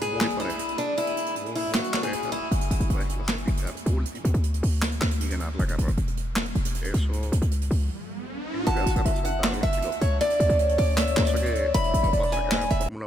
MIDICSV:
0, 0, Header, 1, 6, 480
1, 0, Start_track
1, 0, Key_signature, 3, "minor"
1, 0, Tempo, 384615
1, 1218, Time_signature, 4, 2, 24, 8
1, 16083, End_track
2, 0, Start_track
2, 0, Title_t, "Soft synth lead"
2, 0, Program_c, 0, 80
2, 10815, Note_on_c, 0, 78, 116
2, 11267, Note_off_c, 0, 78, 0
2, 11300, Note_on_c, 0, 76, 90
2, 11750, Note_off_c, 0, 76, 0
2, 12737, Note_on_c, 0, 74, 107
2, 13188, Note_off_c, 0, 74, 0
2, 13221, Note_on_c, 0, 73, 100
2, 14609, Note_off_c, 0, 73, 0
2, 14658, Note_on_c, 0, 76, 114
2, 15109, Note_off_c, 0, 76, 0
2, 15138, Note_on_c, 0, 74, 95
2, 15589, Note_off_c, 0, 74, 0
2, 16083, End_track
3, 0, Start_track
3, 0, Title_t, "Steel-string acoustic guitar"
3, 0, Program_c, 1, 25
3, 19, Note_on_c, 1, 68, 85
3, 470, Note_off_c, 1, 68, 0
3, 496, Note_on_c, 1, 64, 83
3, 948, Note_off_c, 1, 64, 0
3, 975, Note_on_c, 1, 62, 85
3, 1163, Note_off_c, 1, 62, 0
3, 1218, Note_on_c, 1, 64, 101
3, 1669, Note_off_c, 1, 64, 0
3, 1940, Note_on_c, 1, 64, 77
3, 2126, Note_off_c, 1, 64, 0
3, 2176, Note_on_c, 1, 66, 83
3, 2515, Note_off_c, 1, 66, 0
3, 2535, Note_on_c, 1, 68, 83
3, 2875, Note_off_c, 1, 68, 0
3, 2895, Note_on_c, 1, 64, 88
3, 3083, Note_off_c, 1, 64, 0
3, 10816, Note_on_c, 1, 81, 98
3, 11268, Note_off_c, 1, 81, 0
3, 11541, Note_on_c, 1, 78, 74
3, 11990, Note_off_c, 1, 78, 0
3, 12017, Note_on_c, 1, 76, 84
3, 12469, Note_off_c, 1, 76, 0
3, 12498, Note_on_c, 1, 73, 80
3, 12685, Note_off_c, 1, 73, 0
3, 12739, Note_on_c, 1, 74, 109
3, 13190, Note_off_c, 1, 74, 0
3, 13457, Note_on_c, 1, 74, 82
3, 13644, Note_off_c, 1, 74, 0
3, 13699, Note_on_c, 1, 76, 94
3, 14037, Note_off_c, 1, 76, 0
3, 14065, Note_on_c, 1, 74, 78
3, 14625, Note_off_c, 1, 74, 0
3, 14656, Note_on_c, 1, 83, 121
3, 15108, Note_off_c, 1, 83, 0
3, 15378, Note_on_c, 1, 80, 86
3, 15829, Note_off_c, 1, 80, 0
3, 15856, Note_on_c, 1, 76, 81
3, 16083, Note_off_c, 1, 76, 0
3, 16083, End_track
4, 0, Start_track
4, 0, Title_t, "808-style bass"
4, 0, Program_c, 2, 38
4, 3138, Note_on_c, 2, 30, 115
4, 3368, Note_off_c, 2, 30, 0
4, 3378, Note_on_c, 2, 30, 100
4, 3493, Note_off_c, 2, 30, 0
4, 3498, Note_on_c, 2, 30, 100
4, 3613, Note_off_c, 2, 30, 0
4, 3618, Note_on_c, 2, 30, 104
4, 4309, Note_off_c, 2, 30, 0
4, 4337, Note_on_c, 2, 30, 103
4, 4567, Note_off_c, 2, 30, 0
4, 4818, Note_on_c, 2, 37, 100
4, 5048, Note_off_c, 2, 37, 0
4, 5299, Note_on_c, 2, 38, 101
4, 5411, Note_off_c, 2, 38, 0
4, 5418, Note_on_c, 2, 38, 102
4, 5763, Note_off_c, 2, 38, 0
4, 5778, Note_on_c, 2, 38, 103
4, 6239, Note_off_c, 2, 38, 0
4, 6257, Note_on_c, 2, 38, 104
4, 6948, Note_off_c, 2, 38, 0
4, 6979, Note_on_c, 2, 28, 116
4, 7208, Note_off_c, 2, 28, 0
4, 7218, Note_on_c, 2, 32, 103
4, 7333, Note_off_c, 2, 32, 0
4, 7338, Note_on_c, 2, 28, 103
4, 7450, Note_off_c, 2, 28, 0
4, 7457, Note_on_c, 2, 28, 106
4, 8148, Note_off_c, 2, 28, 0
4, 8178, Note_on_c, 2, 28, 104
4, 8639, Note_off_c, 2, 28, 0
4, 8658, Note_on_c, 2, 37, 101
4, 9119, Note_off_c, 2, 37, 0
4, 9137, Note_on_c, 2, 37, 102
4, 9249, Note_off_c, 2, 37, 0
4, 9257, Note_on_c, 2, 37, 99
4, 9602, Note_off_c, 2, 37, 0
4, 9618, Note_on_c, 2, 37, 102
4, 9848, Note_off_c, 2, 37, 0
4, 10817, Note_on_c, 2, 30, 113
4, 11048, Note_off_c, 2, 30, 0
4, 11058, Note_on_c, 2, 30, 103
4, 11173, Note_off_c, 2, 30, 0
4, 11179, Note_on_c, 2, 30, 102
4, 11293, Note_off_c, 2, 30, 0
4, 11299, Note_on_c, 2, 30, 108
4, 11989, Note_off_c, 2, 30, 0
4, 12017, Note_on_c, 2, 30, 108
4, 12248, Note_off_c, 2, 30, 0
4, 12497, Note_on_c, 2, 37, 101
4, 12728, Note_off_c, 2, 37, 0
4, 12977, Note_on_c, 2, 38, 106
4, 13089, Note_off_c, 2, 38, 0
4, 13097, Note_on_c, 2, 38, 106
4, 13443, Note_off_c, 2, 38, 0
4, 13457, Note_on_c, 2, 38, 107
4, 13918, Note_off_c, 2, 38, 0
4, 13937, Note_on_c, 2, 38, 107
4, 14628, Note_off_c, 2, 38, 0
4, 14657, Note_on_c, 2, 28, 116
4, 14887, Note_off_c, 2, 28, 0
4, 14898, Note_on_c, 2, 32, 103
4, 15009, Note_off_c, 2, 32, 0
4, 15017, Note_on_c, 2, 28, 107
4, 15130, Note_off_c, 2, 28, 0
4, 15137, Note_on_c, 2, 28, 106
4, 15828, Note_off_c, 2, 28, 0
4, 15857, Note_on_c, 2, 28, 105
4, 16083, Note_off_c, 2, 28, 0
4, 16083, End_track
5, 0, Start_track
5, 0, Title_t, "Riser"
5, 0, Program_c, 3, 103
5, 8898, Note_on_c, 3, 60, 86
5, 10818, Note_off_c, 3, 60, 0
5, 16083, End_track
6, 0, Start_track
6, 0, Title_t, "Drums"
6, 19, Note_on_c, 9, 42, 65
6, 144, Note_off_c, 9, 42, 0
6, 257, Note_on_c, 9, 39, 90
6, 259, Note_on_c, 9, 38, 116
6, 375, Note_on_c, 9, 42, 59
6, 382, Note_off_c, 9, 39, 0
6, 383, Note_off_c, 9, 38, 0
6, 494, Note_off_c, 9, 42, 0
6, 494, Note_on_c, 9, 42, 58
6, 616, Note_off_c, 9, 42, 0
6, 616, Note_on_c, 9, 42, 79
6, 735, Note_off_c, 9, 42, 0
6, 735, Note_on_c, 9, 42, 90
6, 857, Note_off_c, 9, 42, 0
6, 857, Note_on_c, 9, 42, 58
6, 976, Note_off_c, 9, 42, 0
6, 976, Note_on_c, 9, 42, 67
6, 1100, Note_off_c, 9, 42, 0
6, 1216, Note_on_c, 9, 42, 76
6, 1333, Note_off_c, 9, 42, 0
6, 1333, Note_on_c, 9, 42, 62
6, 1458, Note_off_c, 9, 42, 0
6, 1458, Note_on_c, 9, 42, 80
6, 1575, Note_off_c, 9, 42, 0
6, 1575, Note_on_c, 9, 42, 55
6, 1694, Note_off_c, 9, 42, 0
6, 1694, Note_on_c, 9, 42, 64
6, 1819, Note_off_c, 9, 42, 0
6, 1822, Note_on_c, 9, 42, 50
6, 1939, Note_on_c, 9, 46, 69
6, 1947, Note_off_c, 9, 42, 0
6, 2064, Note_off_c, 9, 46, 0
6, 2175, Note_on_c, 9, 39, 90
6, 2176, Note_on_c, 9, 44, 64
6, 2177, Note_on_c, 9, 38, 117
6, 2295, Note_on_c, 9, 42, 60
6, 2300, Note_off_c, 9, 39, 0
6, 2301, Note_off_c, 9, 38, 0
6, 2301, Note_off_c, 9, 44, 0
6, 2415, Note_on_c, 9, 39, 76
6, 2417, Note_on_c, 9, 38, 99
6, 2420, Note_off_c, 9, 42, 0
6, 2535, Note_on_c, 9, 42, 82
6, 2540, Note_off_c, 9, 39, 0
6, 2542, Note_off_c, 9, 38, 0
6, 2655, Note_off_c, 9, 42, 0
6, 2655, Note_on_c, 9, 42, 90
6, 2778, Note_off_c, 9, 42, 0
6, 2778, Note_on_c, 9, 42, 57
6, 2896, Note_off_c, 9, 42, 0
6, 2896, Note_on_c, 9, 42, 67
6, 3021, Note_off_c, 9, 42, 0
6, 3137, Note_on_c, 9, 42, 78
6, 3255, Note_off_c, 9, 42, 0
6, 3255, Note_on_c, 9, 42, 62
6, 3379, Note_off_c, 9, 42, 0
6, 3379, Note_on_c, 9, 42, 77
6, 3498, Note_off_c, 9, 42, 0
6, 3498, Note_on_c, 9, 42, 54
6, 3616, Note_off_c, 9, 42, 0
6, 3616, Note_on_c, 9, 42, 66
6, 3741, Note_off_c, 9, 42, 0
6, 3743, Note_on_c, 9, 42, 52
6, 3860, Note_off_c, 9, 42, 0
6, 3860, Note_on_c, 9, 42, 65
6, 3985, Note_off_c, 9, 42, 0
6, 4097, Note_on_c, 9, 39, 87
6, 4099, Note_on_c, 9, 38, 112
6, 4216, Note_on_c, 9, 42, 58
6, 4222, Note_off_c, 9, 39, 0
6, 4223, Note_off_c, 9, 38, 0
6, 4334, Note_off_c, 9, 42, 0
6, 4334, Note_on_c, 9, 42, 57
6, 4458, Note_off_c, 9, 42, 0
6, 4458, Note_on_c, 9, 42, 84
6, 4577, Note_off_c, 9, 42, 0
6, 4577, Note_on_c, 9, 42, 90
6, 4700, Note_off_c, 9, 42, 0
6, 4700, Note_on_c, 9, 42, 57
6, 4818, Note_off_c, 9, 42, 0
6, 4818, Note_on_c, 9, 42, 68
6, 4943, Note_off_c, 9, 42, 0
6, 5059, Note_on_c, 9, 42, 75
6, 5176, Note_off_c, 9, 42, 0
6, 5176, Note_on_c, 9, 42, 60
6, 5301, Note_off_c, 9, 42, 0
6, 5301, Note_on_c, 9, 42, 79
6, 5419, Note_off_c, 9, 42, 0
6, 5419, Note_on_c, 9, 42, 56
6, 5535, Note_off_c, 9, 42, 0
6, 5535, Note_on_c, 9, 42, 66
6, 5660, Note_off_c, 9, 42, 0
6, 5664, Note_on_c, 9, 42, 49
6, 5780, Note_on_c, 9, 46, 72
6, 5788, Note_off_c, 9, 42, 0
6, 5905, Note_off_c, 9, 46, 0
6, 6017, Note_on_c, 9, 39, 93
6, 6018, Note_on_c, 9, 44, 68
6, 6019, Note_on_c, 9, 38, 111
6, 6136, Note_on_c, 9, 42, 58
6, 6142, Note_off_c, 9, 39, 0
6, 6143, Note_off_c, 9, 44, 0
6, 6144, Note_off_c, 9, 38, 0
6, 6257, Note_on_c, 9, 39, 78
6, 6259, Note_on_c, 9, 38, 97
6, 6261, Note_off_c, 9, 42, 0
6, 6376, Note_on_c, 9, 42, 80
6, 6382, Note_off_c, 9, 39, 0
6, 6384, Note_off_c, 9, 38, 0
6, 6497, Note_off_c, 9, 42, 0
6, 6497, Note_on_c, 9, 42, 87
6, 6619, Note_off_c, 9, 42, 0
6, 6619, Note_on_c, 9, 42, 59
6, 6738, Note_off_c, 9, 42, 0
6, 6738, Note_on_c, 9, 42, 67
6, 6863, Note_off_c, 9, 42, 0
6, 6978, Note_on_c, 9, 42, 75
6, 7095, Note_off_c, 9, 42, 0
6, 7095, Note_on_c, 9, 42, 61
6, 7219, Note_off_c, 9, 42, 0
6, 7220, Note_on_c, 9, 42, 79
6, 7338, Note_off_c, 9, 42, 0
6, 7338, Note_on_c, 9, 42, 55
6, 7455, Note_off_c, 9, 42, 0
6, 7455, Note_on_c, 9, 42, 67
6, 7580, Note_off_c, 9, 42, 0
6, 7582, Note_on_c, 9, 42, 51
6, 7700, Note_off_c, 9, 42, 0
6, 7700, Note_on_c, 9, 42, 63
6, 7825, Note_off_c, 9, 42, 0
6, 7937, Note_on_c, 9, 39, 91
6, 7939, Note_on_c, 9, 38, 108
6, 8056, Note_on_c, 9, 42, 58
6, 8062, Note_off_c, 9, 39, 0
6, 8063, Note_off_c, 9, 38, 0
6, 8175, Note_off_c, 9, 42, 0
6, 8175, Note_on_c, 9, 42, 60
6, 8297, Note_off_c, 9, 42, 0
6, 8297, Note_on_c, 9, 42, 83
6, 8418, Note_off_c, 9, 42, 0
6, 8418, Note_on_c, 9, 42, 93
6, 8540, Note_off_c, 9, 42, 0
6, 8540, Note_on_c, 9, 42, 56
6, 8659, Note_off_c, 9, 42, 0
6, 8659, Note_on_c, 9, 42, 68
6, 8783, Note_off_c, 9, 42, 0
6, 8899, Note_on_c, 9, 42, 79
6, 9015, Note_off_c, 9, 42, 0
6, 9015, Note_on_c, 9, 42, 61
6, 9140, Note_off_c, 9, 42, 0
6, 9140, Note_on_c, 9, 42, 78
6, 9259, Note_off_c, 9, 42, 0
6, 9259, Note_on_c, 9, 42, 56
6, 9376, Note_off_c, 9, 42, 0
6, 9376, Note_on_c, 9, 42, 66
6, 9501, Note_off_c, 9, 42, 0
6, 9504, Note_on_c, 9, 42, 49
6, 9622, Note_on_c, 9, 46, 70
6, 9629, Note_off_c, 9, 42, 0
6, 9747, Note_off_c, 9, 46, 0
6, 10819, Note_on_c, 9, 42, 80
6, 10936, Note_off_c, 9, 42, 0
6, 10936, Note_on_c, 9, 42, 64
6, 11061, Note_off_c, 9, 42, 0
6, 11061, Note_on_c, 9, 42, 78
6, 11179, Note_off_c, 9, 42, 0
6, 11179, Note_on_c, 9, 42, 54
6, 11296, Note_off_c, 9, 42, 0
6, 11296, Note_on_c, 9, 42, 68
6, 11421, Note_off_c, 9, 42, 0
6, 11426, Note_on_c, 9, 42, 50
6, 11541, Note_off_c, 9, 42, 0
6, 11541, Note_on_c, 9, 42, 66
6, 11666, Note_off_c, 9, 42, 0
6, 11778, Note_on_c, 9, 39, 92
6, 11780, Note_on_c, 9, 38, 115
6, 11895, Note_on_c, 9, 42, 60
6, 11903, Note_off_c, 9, 39, 0
6, 11904, Note_off_c, 9, 38, 0
6, 12014, Note_off_c, 9, 42, 0
6, 12014, Note_on_c, 9, 42, 58
6, 12137, Note_off_c, 9, 42, 0
6, 12137, Note_on_c, 9, 42, 84
6, 12257, Note_off_c, 9, 42, 0
6, 12257, Note_on_c, 9, 42, 90
6, 12378, Note_off_c, 9, 42, 0
6, 12378, Note_on_c, 9, 42, 59
6, 12497, Note_off_c, 9, 42, 0
6, 12497, Note_on_c, 9, 42, 68
6, 12622, Note_off_c, 9, 42, 0
6, 12737, Note_on_c, 9, 42, 78
6, 12853, Note_off_c, 9, 42, 0
6, 12853, Note_on_c, 9, 42, 66
6, 12978, Note_off_c, 9, 42, 0
6, 12978, Note_on_c, 9, 42, 77
6, 13097, Note_off_c, 9, 42, 0
6, 13097, Note_on_c, 9, 42, 57
6, 13214, Note_off_c, 9, 42, 0
6, 13214, Note_on_c, 9, 42, 69
6, 13338, Note_off_c, 9, 42, 0
6, 13342, Note_on_c, 9, 42, 52
6, 13459, Note_on_c, 9, 46, 72
6, 13467, Note_off_c, 9, 42, 0
6, 13584, Note_off_c, 9, 46, 0
6, 13697, Note_on_c, 9, 39, 89
6, 13697, Note_on_c, 9, 44, 67
6, 13698, Note_on_c, 9, 38, 114
6, 13817, Note_on_c, 9, 42, 61
6, 13822, Note_off_c, 9, 39, 0
6, 13822, Note_off_c, 9, 44, 0
6, 13823, Note_off_c, 9, 38, 0
6, 13937, Note_on_c, 9, 39, 81
6, 13939, Note_on_c, 9, 38, 102
6, 13941, Note_off_c, 9, 42, 0
6, 14056, Note_on_c, 9, 42, 85
6, 14062, Note_off_c, 9, 39, 0
6, 14064, Note_off_c, 9, 38, 0
6, 14177, Note_off_c, 9, 42, 0
6, 14177, Note_on_c, 9, 42, 94
6, 14299, Note_off_c, 9, 42, 0
6, 14299, Note_on_c, 9, 42, 60
6, 14417, Note_off_c, 9, 42, 0
6, 14417, Note_on_c, 9, 42, 67
6, 14541, Note_off_c, 9, 42, 0
6, 14657, Note_on_c, 9, 42, 80
6, 14774, Note_off_c, 9, 42, 0
6, 14774, Note_on_c, 9, 42, 62
6, 14899, Note_off_c, 9, 42, 0
6, 14900, Note_on_c, 9, 42, 80
6, 15018, Note_off_c, 9, 42, 0
6, 15018, Note_on_c, 9, 42, 56
6, 15135, Note_off_c, 9, 42, 0
6, 15135, Note_on_c, 9, 42, 66
6, 15260, Note_off_c, 9, 42, 0
6, 15262, Note_on_c, 9, 42, 50
6, 15379, Note_off_c, 9, 42, 0
6, 15379, Note_on_c, 9, 42, 67
6, 15504, Note_off_c, 9, 42, 0
6, 15617, Note_on_c, 9, 39, 92
6, 15619, Note_on_c, 9, 38, 113
6, 15736, Note_on_c, 9, 42, 61
6, 15742, Note_off_c, 9, 39, 0
6, 15744, Note_off_c, 9, 38, 0
6, 15855, Note_off_c, 9, 42, 0
6, 15855, Note_on_c, 9, 42, 58
6, 15978, Note_off_c, 9, 42, 0
6, 15978, Note_on_c, 9, 42, 87
6, 16083, Note_off_c, 9, 42, 0
6, 16083, End_track
0, 0, End_of_file